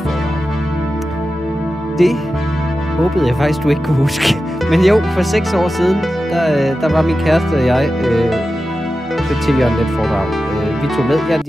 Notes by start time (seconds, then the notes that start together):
Already playing: E3
0.05 D2 D3 A3 D4 E4 A4
0.48 A3 D4 E4 A4
2.33 D2 A3 B3 D4 E4 A4
2.76 A3 D4 E4 A4
4.61 E2 E3 G3 B3 E4 F#4 B4 F#5
5.04 G3 B3 E4 G4 F#5
5.46 A4
5.75 A4
6.03 B4
6.89 E2 G3 B3 E4 F#4 B4
7.32 G3 B3 E4 G4 F#5
7.75 B4
8.04 B4
8.32 E5
9.11 B4
9.18 D2 D3 A3 D4 E4 A4
9.61 A3 D4 E4 A4
10.04 G4
10.32 G4
10.90 F#4
11.18 E4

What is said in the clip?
foredrag? Det håbede jeg faktisk, du ikke kunne huske. Men jo, for seks år siden, der, øh, der var min kæreste og jeg øh, på til Jørgen Let foredrag. Øh, vi tog med. Jeg,